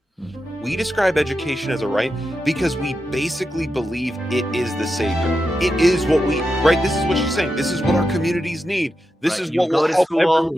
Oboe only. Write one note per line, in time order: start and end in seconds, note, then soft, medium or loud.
4.18 4.31 C5 medium
4.29 4.54 D5 medium
4.52 5.02 A5 medium
5.00 5.25 G5 medium
5.24 5.48 E5 medium
5.47 5.72 D5 medium
5.70 5.94 C5 medium
6.05 6.11 C5 medium
6.17 6.42 D5 medium
6.41 6.65 A5 loud
6.64 6.86 G5 medium
6.87 7.10 G5 medium
7.12 7.37 E5 medium
7.36 7.84 F#5 medium
7.84 8.04 G5 medium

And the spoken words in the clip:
Hmm. we describe education as a right because we basically believe it is the savior. It is what we right? This is what she's saying. This is what our communities need. This right, is you what go to school, everyone.